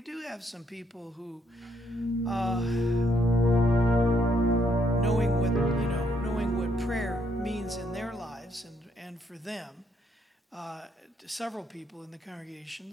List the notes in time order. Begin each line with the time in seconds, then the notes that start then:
1.41 A#1 A#2 A#3 A#4
2.25 F4
3.22 D5 F5
4.68 A#2
5.55 C#3
5.68 F#4
6.16 F#5
6.90 C#5